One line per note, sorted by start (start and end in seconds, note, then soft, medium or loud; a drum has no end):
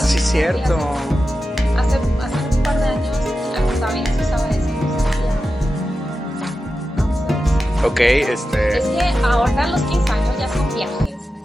0.00 0.42 A#1 medium
0.00 2.03 A#2 medium
0.00 8.66 A#3 medium
0.00 1.58 A#3 loud
0.00 0.79 C#4 loud
0.00 6.98 C#4 medium
0.00 0.17 D#4 medium
0.00 0.34 F4 medium
0.00 3.69 G#4 medium
0.00 4.02 C5 medium
0.00 1.41 D#5 medium
0.04 shaker medium
0.17 1.10 D#4 medium
0.17 finger snap medium
0.17 shaker medium
0.34 1.89 F4 medium
0.34 tabla na medium
0.34 shaker soft
0.49 kick medium
0.65 0.75 A#1 loud
0.65 low conga medium
0.65 shaker medium
0.80 2.33 C#4 loud
0.80 kick medium
0.80 shaker soft
0.97 shaker soft
1.10 1.22 A#1 loud
1.10 1.72 D#4 loud
1.10 kick loud
1.10 tabla na medium
1.10 tabla tin soft
1.10 low conga medium
1.27 tabla tin medium
1.27 shaker medium
1.41 2.96 D#5 medium
1.41 shaker medium
1.58 1.96 A#1 medium
1.58 3.12 A#3 medium
1.58 finger snap medium
1.58 shaker soft
1.72 2.64 D#4 medium
1.89 3.43 F4 medium
1.89 tabla na medium
1.89 tabla ge medium
1.89 shaker medium
2.03 2.15 D#1 loud
2.03 6.98 D#3 medium
2.03 kick loud
2.03 tabla ge medium
2.03 shaker medium
2.21 shaker soft
2.33 8.97 F#3 medium
2.33 3.89 C#4 loud
2.33 tabla tin soft
2.33 low conga medium
2.51 2.89 D#1 medium
2.51 tabla ge medium
2.51 shaker medium
2.65 3.26 D#4 loud
2.65 3.25 D#4 medium
2.65 finger snap medium
2.65 shaker medium
2.82 tabla na medium
2.82 shaker soft
2.96 4.50 D#5 medium
2.96 kick medium
3.13 3.23 D#1 medium
3.13 4.67 A#3 loud
3.13 shaker medium
3.26 4.20 D#4 medium
3.26 3.56 G#4 loud
3.26 shaker medium
3.44 4.98 F4 medium
3.44 shaker soft
3.56 3.69 D#1 loud
3.56 3.87 F#4 loud
3.56 tabla na medium
3.74 6.98 F5 medium
3.74 tabla ge medium
3.74 shaker medium
3.87 5.43 C#4 medium
3.87 4.20 F4 loud
3.87 shaker soft
4.06 4.44 D#1 medium
4.06 finger snap medium
4.06 shaker soft
4.18 5.70 D#4 medium
4.18 4.81 D#4 loud
4.18 kick medium
4.36 tabla na medium
4.36 shaker medium
4.50 4.62 D#1 loud
4.50 6.29 D#5 medium
4.50 kick loud
4.50 tabla ge medium
4.50 shaker medium
4.67 7.45 A#3 medium
4.67 shaker soft
4.81 6.98 D#4 medium
4.81 tabla tin medium
4.81 low conga medium
4.98 5.37 D#1 medium
4.98 7.51 F4 medium
4.98 tabla ge medium
4.98 shaker medium
5.13 finger snap medium
5.13 shaker medium
5.30 tabla na medium
5.30 shaker soft
5.43 8.28 C#4 loud
5.43 kick loud
5.60 5.70 D#1 loud
5.60 low conga medium
5.60 shaker medium
6.96 7.10 G#1 loud
6.96 8.79 F#3 medium
6.96 8.80 G#3 medium
6.96 11.05 G#3 medium
6.96 8.80 A#3 medium
6.96 8.81 C4 medium
6.96 7.60 D#4 medium
6.96 8.81 D#4 loud
6.96 kick loud
6.96 tabla ge medium
6.96 shaker medium
7.16 shaker soft
7.29 11.05 D#4 medium
7.29 7.61 F4 medium
7.29 8.83 D#5 medium
7.29 tabla na medium
7.29 tabla tin soft
7.29 low conga medium
7.45 7.84 G#1 medium
7.45 9.00 A#3 loud
7.45 11.05 C5 medium
7.45 tabla ge medium
7.45 shaker medium
7.50 11.05 A#4 medium
7.60 8.52 D#4 medium
7.60 8.22 F#4 loud
7.60 finger snap medium
7.60 shaker medium
7.76 9.31 F4 medium
7.76 shaker soft
7.91 kick medium
8.08 8.18 G#1 loud
8.08 shaker medium
8.22 9.76 C4 loud
8.22 8.30 G#4 loud
8.22 shaker medium
8.40 shaker soft
8.53 8.64 G#1 loud
8.53 9.14 D#4 medium
8.53 9.15 C5 loud
8.53 kick loud
8.70 tabla ge medium
8.70 shaker medium
8.83 9.42 F#3 medium
8.83 9.42 G#3 medium
8.83 9.42 A#3 medium
8.83 9.42 C4 medium
8.83 9.42 D#4 loud
8.83 10.38 D#5 medium
8.83 tabla na soft
8.83 shaker medium
9.00 9.39 G#1 medium
9.00 10.54 A#3 loud
9.00 finger snap medium
9.00 shaker soft
9.15 10.07 D#4 medium
9.15 9.46 A#4 loud
9.31 10.85 F4 medium
9.31 shaker medium
9.43 9.57 G#1 loud
9.43 10.96 F#3 medium
9.43 10.96 G#3 medium
9.43 10.97 A#3 medium
9.43 10.97 C4 medium
9.43 10.10 G#4 loud
9.43 kick loud
9.43 tabla ge medium
9.43 shaker medium
9.47 10.98 D#4 loud
9.63 shaker soft
9.76 11.05 C4 loud
9.76 tabla na medium
9.76 tabla tin soft
9.76 low conga medium
9.93 10.31 G#1 medium
9.93 shaker medium
10.07 10.69 D#4 loud
10.07 11.05 F#4 medium
10.07 finger snap medium
10.07 shaker medium
10.25 shaker soft
10.38 11.05 D#5 medium
10.38 kick medium
10.55 10.65 G#1 loud
10.55 11.05 A#3 loud
10.55 low conga medium
10.55 shaker medium
10.69 11.05 D#4 medium
10.69 shaker medium
10.86 11.05 F4 medium
10.86 tabla na medium
10.86 shaker soft
11.00 11.05 G#1 loud
11.00 kick loud
11.00 low conga medium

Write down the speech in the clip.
sí cierto. Hace, hace un par de años ah, todavía se usaba eso, no sé si aún, aún se usa. Ok, este... Es que ahora los 15 años ya son viajes,